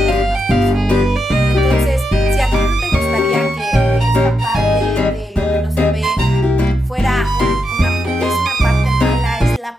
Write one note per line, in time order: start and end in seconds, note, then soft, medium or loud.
0.00 0.33 G1 medium
0.00 0.10 D#5 medium
0.08 0.20 D3 medium
0.08 0.20 F3 medium
0.08 0.20 A#3 loud
0.08 0.20 D4 medium
0.08 0.20 G4 loud
0.08 0.36 F5 medium
0.35 0.52 G5 loud
0.49 1.14 G1 medium
0.49 0.71 D3 medium
0.49 0.71 F3 medium
0.49 0.71 B3 medium
0.49 0.71 D4 medium
0.49 0.71 G4 medium
0.49 0.75 F5 medium
0.75 0.91 G#4 medium
0.89 1.01 D3 medium
0.89 1.01 F3 loud
0.89 1.01 B3 loud
0.89 1.01 D4 loud
0.89 1.01 G4 loud
0.89 1.17 B4 medium
1.16 1.34 D5 medium
1.29 1.95 C2 medium
1.29 1.51 C3 medium
1.29 1.51 G3 medium
1.29 1.52 A#3 medium
1.29 1.52 D#4 medium
1.29 1.52 G4 medium
1.29 1.58 D#5 medium
1.54 1.70 A#3 soft
1.54 1.70 D#4 soft
1.54 1.70 G4 medium
1.54 1.74 D5 medium
1.70 1.82 C3 medium
1.70 1.82 G3 medium
1.70 1.82 A#3 medium
1.70 1.82 D#4 medium
1.70 1.82 G4 medium
1.70 1.97 A#4 medium
1.98 2.14 D5 medium
2.11 2.76 G1 medium
2.11 2.33 C3 medium
2.11 2.33 G3 medium
2.11 2.33 A#3 medium
2.11 2.33 D#4 medium
2.11 2.33 G4 medium
2.11 2.28 D#5 medium
2.26 2.41 G5 medium
2.40 2.55 A#5 medium
2.51 2.63 C3 medium
2.51 2.63 G3 medium
2.51 2.64 A#3 medium
2.51 2.64 D#4 medium
2.51 2.64 G4 medium
2.51 2.80 D6 medium
2.79 2.95 D#6 loud
2.92 3.57 D#2 medium
2.92 3.14 D#3 medium
2.92 3.14 A#3 medium
2.92 3.14 C#4 medium
2.92 3.14 G4 medium
2.92 3.15 A#4 medium
2.92 3.59 C#6 medium
3.17 3.33 C#4 soft
3.17 3.32 G4 medium
3.17 3.32 A#4 medium
3.33 3.44 D#3 medium
3.33 3.44 A#3 medium
3.33 3.45 C#4 medium
3.33 3.45 G4 medium
3.33 3.45 A#4 medium
3.59 3.77 G#5 medium
3.73 4.38 A#1 medium
3.73 3.95 D#3 medium
3.73 3.95 A#3 medium
3.73 3.95 C#4 medium
3.73 3.95 G4 medium
3.73 3.95 A#4 medium
3.73 4.00 G5 medium
4.00 4.09 A#5 loud
4.14 4.26 D#3 medium
4.14 4.26 A#3 medium
4.14 4.26 C#4 medium
4.14 4.26 G4 loud
4.14 4.26 A#4 medium
4.40 4.56 A#5 loud
4.54 5.19 G#1 medium
4.54 4.76 D#3 medium
4.54 4.77 G3 medium
4.54 4.77 C4 medium
4.54 4.77 D#4 medium
4.54 4.77 G#4 medium
4.54 4.80 G#5 medium
4.81 4.96 C4 soft
4.81 4.96 D#4 medium
4.81 4.95 G#4 medium
4.96 5.07 D#3 medium
4.96 5.07 G3 medium
4.96 5.08 C4 medium
4.96 5.08 D#4 loud
4.96 5.08 G#4 medium
5.36 6.01 D#2 medium
5.36 5.57 D#3 medium
5.36 5.57 G3 medium
5.36 5.58 C4 medium
5.36 5.58 D#4 medium
5.36 5.58 G#4 medium
5.77 5.88 D#3 medium
5.77 5.88 G3 medium
5.77 5.88 C4 medium
5.77 5.88 D#4 medium
5.77 5.88 G#4 loud
6.03 6.17 C6 loud
6.16 6.82 C2 medium
6.16 6.39 C3 medium
6.16 6.39 G3 medium
6.16 6.39 A#3 medium
6.16 6.39 E4 medium
6.16 6.40 G4 medium
6.16 6.33 A#5 medium
6.42 6.58 A#3 soft
6.42 6.58 E4 medium
6.42 6.57 G4 medium
6.58 6.69 C3 medium
6.58 6.69 G3 medium
6.58 6.70 A#3 medium
6.58 6.70 E4 loud
6.58 6.70 G4 medium
6.98 7.63 G1 medium
6.98 7.20 C3 medium
6.98 7.20 G3 medium
6.98 7.20 A#3 medium
6.98 7.20 E4 medium
6.98 7.20 G4 medium
7.25 7.41 B5 loud
7.39 7.50 C3 medium
7.39 7.50 G3 medium
7.39 7.51 A#3 medium
7.39 7.50 E4 medium
7.39 7.51 G4 medium
7.39 7.64 C6 medium
7.65 7.83 D6 loud
7.79 8.44 F2 medium
7.79 8.01 F3 medium
7.79 8.01 C4 medium
7.79 8.01 D#4 medium
7.79 8.01 G#4 medium
7.79 8.06 D#6 loud
8.05 8.19 C4 medium
8.05 8.20 D#4 soft
8.05 8.19 G#4 medium
8.05 8.24 G5 medium
8.20 8.31 F3 medium
8.20 8.31 C4 medium
8.20 8.31 D#4 medium
8.20 8.32 G#4 medium
8.20 8.47 C6 loud
8.46 8.62 D#6 loud
8.59 9.24 C2 medium
8.59 8.81 F3 medium
8.59 8.82 C4 medium
8.59 8.82 D#4 medium
8.59 8.82 G#4 medium
8.59 8.85 D6 loud
8.86 9.03 C6 loud
9.00 9.11 F3 medium
9.00 9.12 C4 loud
9.00 9.12 D#4 medium
9.00 9.12 G#4 loud
9.00 9.27 A#5 loud
9.26 9.42 A5 medium
9.40 9.56 A#1 medium
9.40 9.56 F3 medium
9.40 9.56 G#3 medium
9.40 9.56 D4 medium
9.40 9.56 F4 medium
9.40 9.56 A#4 medium
9.40 9.56 G#5 medium